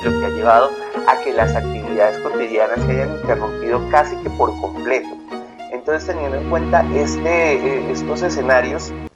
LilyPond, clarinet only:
\new Staff \with { instrumentName = "Clarinet" } { \time 3/4 \key ees \minor \tempo 4 = 116 bes'4 aes'4 \tuplet 3/2 { bes'4 aes'8 } | bes'8 ges'8 aes'4 bes'8 ces''8 | bes'4 aes'4 f'4 | ees'2~ ees'8 r8 |
ees'2.~ | ees'2. | }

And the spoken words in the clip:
lo que ha llevado a que las actividades cotidianas se hayan interrumpido casi que por completo. Entonces, teniendo en cuenta este, eh, estos escenarios,